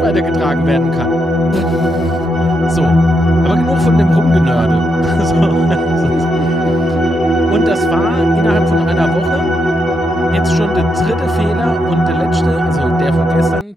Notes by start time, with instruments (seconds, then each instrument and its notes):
Already playing: synth drone E2 E3, synth texture F#4 F#5
13.55 synth texture F#4 F#5